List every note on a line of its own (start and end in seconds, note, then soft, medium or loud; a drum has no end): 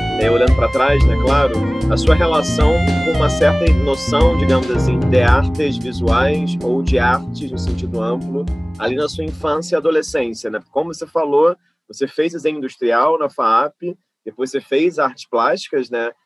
0.00 0.22 F#5 medium
0.09 0.49 E3 medium
0.09 0.49 A3 medium
0.09 0.49 C4 medium
0.09 0.49 D4 medium
0.09 0.49 F#4 medium
0.09 muted fingered electric bass stroke soft
0.21 0.33 G#1 medium
0.21 0.51 E5 medium
0.21 closed hi-hat medium
0.47 0.60 G1 medium
0.47 1.47 C5 medium
0.47 kick loud
0.47 closed hi-hat medium
0.73 muted fingered electric bass stroke soft
0.73 closed hi-hat medium
0.89 1.11 C2 medium
1.00 1.27 F3 medium
1.00 1.28 A#3 medium
1.00 1.27 C4 medium
1.00 1.28 D4 medium
1.00 1.28 A4 medium
1.00 kick medium
1.00 closed hi-hat medium
1.15 1.26 A#1 medium
1.27 1.39 C2 medium
1.27 snare loud
1.27 closed hi-hat medium
1.42 1.55 D5 medium
1.42 muted fingered electric bass stroke soft
1.53 1.66 G2 medium
1.53 1.77 E3 medium
1.53 1.77 A#3 medium
1.53 1.77 C4 medium
1.53 1.77 C#4 medium
1.53 1.77 G4 medium
1.53 1.65 C5 medium
1.53 closed hi-hat medium
1.64 1.74 A#4 medium
1.69 1.81 C5 medium
1.69 muted fingered electric bass stroke soft
1.80 1.93 C2 medium
1.80 2.07 E3 medium
1.80 2.07 A#3 medium
1.80 2.08 C4 medium
1.80 2.08 C#4 medium
1.80 2.08 E4 medium
1.80 closed hi-hat medium
2.07 2.19 F2 loud
2.07 2.33 C5 medium
2.07 kick loud
2.07 closed hi-hat medium
2.20 2.77 F3 medium
2.20 2.78 G#3 medium
2.20 2.78 C4 medium
2.20 2.78 D#4 medium
2.20 2.78 G4 medium
2.34 2.61 D#5 medium
2.34 muted fingered electric bass stroke soft
2.34 closed hi-hat medium
2.48 2.71 A#2 medium
2.60 3.16 F5 loud
2.60 kick medium
2.60 closed hi-hat medium
2.74 2.97 F2 medium
2.87 3.22 F3 medium
2.87 3.22 G#3 medium
2.87 3.22 C4 medium
2.87 3.22 D#4 medium
2.87 3.22 G4 medium
2.87 snare loud
2.87 closed hi-hat medium
3.02 muted fingered electric bass stroke soft
3.14 3.26 C2 medium
3.14 3.40 D#5 medium
3.14 closed hi-hat medium
3.26 4.07 F3 medium
3.26 4.07 G#3 medium
3.26 4.07 C4 medium
3.26 4.07 D#4 medium
3.26 4.07 G4 medium
3.26 muted fingered electric bass stroke soft
3.41 3.52 F2 medium
3.41 3.66 D5 medium
3.41 closed hi-hat medium
3.67 3.79 F2 medium
3.67 4.97 C5 medium
3.67 kick loud
3.67 closed hi-hat medium
3.94 muted fingered electric bass stroke soft
3.94 closed hi-hat medium
4.07 4.30 A#2 medium
4.20 4.66 F3 medium
4.20 4.66 G#3 medium
4.20 4.66 C4 medium
4.20 4.67 D#4 medium
4.20 4.67 G4 medium
4.20 kick medium
4.20 closed hi-hat medium
4.33 4.57 F2 medium
4.48 snare medium
4.61 muted fingered electric bass stroke soft
4.61 snare medium
4.74 4.86 C2 medium
4.74 4.97 F3 medium
4.74 4.97 G#3 medium
4.74 4.98 C4 medium
4.74 4.97 D#4 medium
4.74 4.98 A#4 loud
4.74 high tom medium
4.87 mid tom medium
5.01 5.12 F2 medium
5.01 5.26 F3 medium
5.01 5.27 G#3 medium
5.01 5.27 C4 medium
5.01 5.27 D#4 medium
5.01 5.28 G#4 medium
5.01 mid tom medium
5.15 floor tom medium
5.28 5.51 F2 medium
5.28 6.08 F3 medium
5.28 6.08 G#3 medium
5.28 6.08 C4 medium
5.28 6.08 D#4 medium
5.28 6.08 G4 medium
5.28 kick loud
5.28 closed hi-hat medium
5.55 closed hi-hat medium
5.68 5.79 A#2 medium
5.81 muted fingered electric bass stroke soft
5.81 closed hi-hat medium
5.95 6.29 F2 medium
6.08 kick medium
6.08 snare medium
6.08 closed hi-hat medium
6.20 6.55 F3 medium
6.20 6.55 G#3 medium
6.20 6.55 C4 medium
6.20 6.55 D#4 medium
6.20 6.55 G4 medium
6.34 6.57 F3 medium
6.34 closed hi-hat medium
6.60 6.95 F3 medium
6.60 6.89 F3 medium
6.60 6.95 G#3 medium
6.60 6.95 C4 medium
6.60 6.95 D#4 medium
6.60 6.95 G4 medium
6.60 closed hi-hat medium
6.88 7.11 F2 medium
6.88 kick medium
6.88 closed hi-hat medium
7.00 7.46 F3 medium
7.00 7.46 G#3 medium
7.00 7.47 C4 medium
7.00 7.47 D#4 medium
7.00 7.47 G4 medium
7.14 closed hi-hat medium
7.27 7.39 A#2 medium
7.41 muted fingered electric bass stroke soft
7.41 closed hi-hat medium
7.52 7.88 F2 medium
7.52 7.99 F3 medium
7.52 7.99 G#3 medium
7.52 7.99 C4 medium
7.52 7.99 D#4 medium
7.52 8.00 A#4 medium
7.67 kick medium
7.67 snare medium
7.67 closed hi-hat medium
7.93 8.17 F3 medium
7.93 8.19 G5 medium
7.93 closed hi-hat medium
8.06 8.42 F3 medium
8.06 8.41 G#3 medium
8.06 8.42 C4 medium
8.06 8.42 D#4 medium
8.06 8.42 F4 medium
8.20 8.49 F3 medium
8.20 8.45 F5 medium
8.20 closed hi-hat soft
8.47 8.71 F2 medium
8.47 9.28 F3 medium
8.47 9.28 G#3 medium
8.47 9.28 C4 medium
8.47 9.28 D#4 medium
8.47 9.28 G#4 medium
8.47 kick medium
8.47 closed hi-hat medium
8.75 closed hi-hat medium
8.87 8.99 A#2 medium
9.01 muted fingered electric bass stroke soft
9.01 closed hi-hat medium
9.13 9.48 F2 medium
9.28 kick medium
9.28 snare medium
9.28 closed hi-hat medium
9.39 9.75 F3 medium
9.39 9.75 G#3 medium
9.39 9.75 C4 medium
9.39 9.75 D#4 medium
9.39 9.75 G4 medium
9.55 9.78 F3 medium
9.55 closed hi-hat medium
9.81 10.16 F3 medium
9.81 10.09 F3 medium
9.81 10.16 G#3 medium
9.81 10.16 C4 medium
9.81 10.16 D#4 medium
9.81 10.16 G4 medium
9.81 closed hi-hat medium
10.08 10.31 F2 medium
10.08 kick medium
10.08 closed hi-hat medium
10.21 10.67 F3 medium
10.21 10.67 G#3 medium
10.21 10.68 C4 medium
10.21 10.68 D#4 medium
10.21 10.68 G4 medium
10.35 closed hi-hat medium
10.48 10.59 A#2 medium
10.61 muted fingered electric bass stroke soft
10.61 closed hi-hat medium
10.74 11.09 F2 medium
10.74 11.20 F3 medium
10.74 11.21 G#3 medium
10.74 11.21 C4 medium
10.74 11.21 D#4 medium
10.74 11.21 G4 medium
10.88 kick medium
10.88 snare medium
10.88 closed hi-hat medium
11.14 11.38 F3 medium
11.14 11.40 G5 medium
11.14 closed hi-hat soft
11.28 11.63 F3 medium
11.28 11.63 G#3 medium
11.28 11.63 C4 medium
11.28 11.63 D#4 medium
11.28 11.63 F4 medium
11.40 11.64 F3 medium
11.40 11.66 D#5 medium
11.40 closed hi-hat soft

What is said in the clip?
é, olhando para trás, né, claro, a sua relação com uma certa noção, digamos assim, de artes visuais ou de artes no sentido amplo, ali na sua infância e adolescência, né? Como você falou, você fez desenho industrial na FAAP, depois você fez artes plásticas, né?